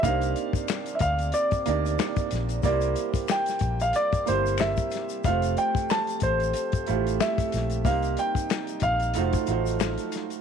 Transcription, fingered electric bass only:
X:1
M:4/4
L:1/16
Q:"Swing 16ths" 1/4=92
K:Cdor
V:1 name="Fingered electric bass" clef=bass
C,,2 z4 D,,2 z2 D,,2 z2 B,,,2 | C,,2 z4 B,,,2 z2 G,,,3 z3 | F,,,2 z4 A,,,2 z2 A,,,2 z2 B,,,2 | C,,2 z4 B,,,2 F,,, z A,,,3 z3 |]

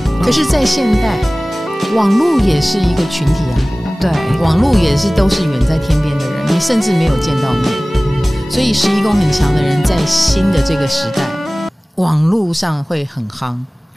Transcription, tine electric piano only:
X:1
M:4/4
L:1/8
Q:1/4=103
K:Bm
V:1 name="Tine electric piano" clef=bass
[E,G,B,C]8 | [E,G,^A,C]8 | [D,F,A,c]8 | [D,F,A,C]8 |
[E,G,B,C]8 |]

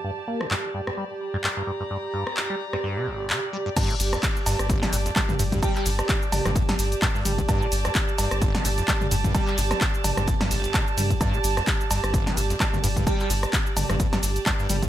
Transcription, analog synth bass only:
X:1
M:4/4
L:1/16
Q:"Swing 16ths" 1/4=129
K:Gm
V:1 name="Analog synth bass" clef=bass
z16 | z16 | z2 G,,, z3 G,,, G,,, z2 G,,, z3 G,,, z | z2 G,,, z3 G,,, G,,, z2 G,,, z3 G,,, z |
z2 G,,, z3 G,,, G,,, z2 G,,, z3 G,,, z | z2 G,,, z3 G,,, G,,, z2 G,,, z3 G,, z | z2 G,,, z3 G,,, G,,, z2 G,,, z3 G,,, z | z2 G,,, z3 G,,, G,,, z2 G,,, z3 G,,, z |]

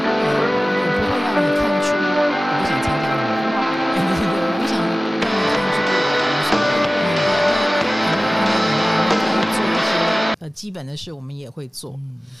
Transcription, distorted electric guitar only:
X:1
M:4/4
L:1/8
Q:1/4=93
K:Am
V:1 name="Distorted electric guitar" clef=bass
[G,,D,G,B,D]3 [G,,D,G,B,D]3 [G,,D,G,B,D]2 | [A,,E,A,CE]3 [A,,E,A,CE]3 [A,,E,A,CE]2 | [G,,D,G,B,D]3 [G,,D,G,B,D]3 [G,,D,G,B,D]2 | [A,,E,A,CE]3 [A,,E,A,CE]3 [A,,E,A,CE]2 |]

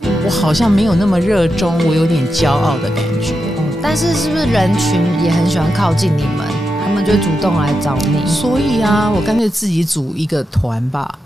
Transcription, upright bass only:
X:1
M:4/4
L:1/16
Q:"Swing 16ths" 1/4=102
K:Edor
V:1 name="Upright bass" clef=bass
E,,,2 z E,,,3 G,,,2 B,,,2 G,,,4 z2 | A,,,2 z A,,,3 C,,3 z A,,,2 G,,,2 A,,,2- | A,,,2 z A,,,3 A,,,2 A,,2 A,,,4 z2 | G,,,2 z G,,,3 G,,,3 z G,,,2 E,,,2 C,,2 |]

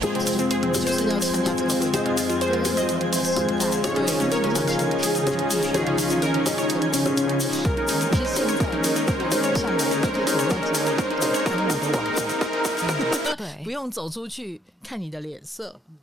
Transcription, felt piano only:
X:1
M:4/4
L:1/16
Q:1/4=126
K:Fm
V:1 name="Felt piano"
[A,CFA]6 [A,CFA]6 [A,CFA]4 | [A,CFA]6 [A,CFA]6 [A,CFA]4 | [DEFA]6 [DEFA]6 [DEFA]4 | [DEFA]6 [DEFA]4- [DEFA] [DEFA]4- [DEFA] |
[DEAB]6 [DEAB]2 [DEAB]6 [DEAB]2 | [DEAB]6 [DEAB]2 [DEAB]6 [DEAB]2 | [CEAB]4 [CEAB]4 [CEAB]4 [CEAB]4 |]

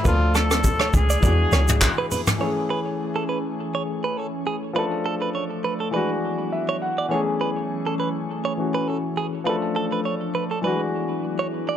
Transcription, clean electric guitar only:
X:1
M:4/4
L:1/16
Q:"Swing 16ths" 1/4=102
K:A
V:1 name="Clean electric guitar"
B z A z2 c z d d z c z2 B B z | c z B z2 A B z2 c z B A z G z | B z A B c z B A B2 z3 c z d | c z B z2 A B z2 c z B A z G z |
B z A B c z B A B2 z3 c z d |]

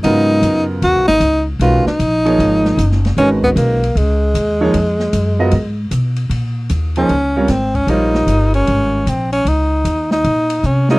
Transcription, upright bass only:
X:1
M:4/4
L:1/8
Q:"Swing" 1/4=153
K:C#mix
V:1 name="Upright bass" clef=bass
G,,2 F,,2 (3D,, B,,, G,,, C,,2 | B,,, z A,,,2 G,,,2 F,,,2 | G,,,2 B,,,2 C,,2 D,,2 | E,,2 F,,2 G,,2 B,,2 |
[K:Bbdor] B,,2 E,,2 D,,2 A,,,2 | B,,,2 G,,,2 A,,,2 B,,,2 | D,,2 E,,2 B,,2 C,2 |]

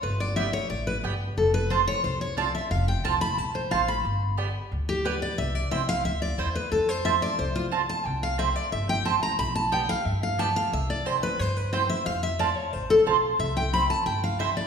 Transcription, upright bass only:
X:1
M:4/4
L:1/8
Q:1/4=180
K:C
V:1 name="Upright bass" clef=bass
G,,,4 A,,,2 G,,,2 | F,,,4 C,,4 | F,,,2 C,,2 B,,,2 A,,,2 | G,,,4 D,,4 |
C,,2 C,,2 D,,2 E,,2 | F,,4 C,,4 | C,,4 G,,,4 | B,,,4 G,,4 |
C,,4 G,,4 | F,,4 A,,,2 B,,,2 | C,,4 G,,,4 |]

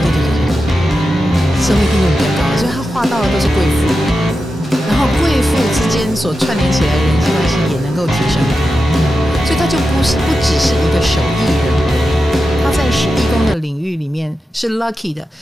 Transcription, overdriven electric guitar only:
X:1
M:4/4
L:1/8
Q:1/4=142
K:Dmix
V:1 name="Overdriven electric guitar" clef=bass
[D,,A,,D,]2 [D,,A,,] [=F,,C,=F,] [G,,D,G,]2 [F,,C,F,] [C,G,C] | [D,,A,,D,]2 [G,,D,G,] [A,,E,A,] z3 [C,G,C] | [D,,A,,D,]2 [G,,D,G,] [A,,E,A,] z3 [C,G,C] | [D,,A,,D,]2 [G,,D,G,] [A,,E,A,] z3 [C,G,C] |
[D,,A,,D,]2 [G,,D,G,] [A,,E,A,] z2 [^G,,^D,^G,]2 | [D,,A,,D,A,F]4 [D,,A,,D,A,F]4 | [D,,A,,D,A,F]4 [D,,A,,D,A,F]4 | [D,,A,,D,A,F]4 [D,,A,,D,A,F]4 |]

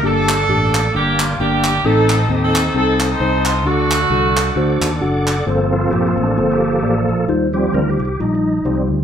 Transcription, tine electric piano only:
X:1
M:4/4
L:1/8
Q:"Swing" 1/4=132
K:Gm
V:1 name="Tine electric piano"
[B,DG] z [B,DG] z [B,DG] z [B,DG] z | [CEA] z [CEA] z [CEA] z [CEc] z | [D^FA] z [DFA] z [DFc] z [DFA] z | [B,FAc] [B,FAc] [B,FAc] z [B,FAc] z [B,FAd] z |
[G,EFc] [G,EFc] [G,EFc] z [G,EFe] z [G,EFG] z |]
V:2 name="Tine electric piano" clef=bass
G,,3 z4 z | A,,3 z4 z | D,3 z2 a ^f2 | G,,3 z4 z |
E,3 z4 z |]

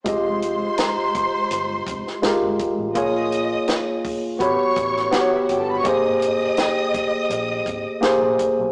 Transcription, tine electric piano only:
X:1
M:4/4
L:1/8
Q:"Swing 16ths" 1/4=83
K:Fm
V:1 name="Tine electric piano"
[A,FGe]3 z3 [A,FGB]2 | [B,FAd]3 z [=B,^FG^c]2 [B,FG=Bc]2 | [B,GAc]3 z3 [B,GAc]2 |]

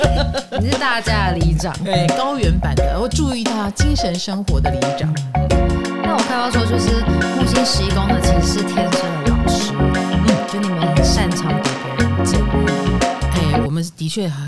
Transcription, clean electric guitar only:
X:1
M:4/4
L:1/16
Q:"Swing 16ths" 1/4=88
K:Ebm
V:1 name="Clean electric guitar" clef=bass
z16 | z16 | D z2 A, z2 B, z A, z2 G, z2 G, B, | D z2 A, z2 B, z A, z2 G, A, z2 G, |
D z2 A, z2 B, z A, z2 G, z2 G, B, |]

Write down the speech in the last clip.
你是大家的里长，对，高原版的，我注意他精神生活的里长。嗯，那我看到说，就是木星十一宫呢，其实是天生的老师。嗯，就你们很擅长给别人建议。哎，我们的确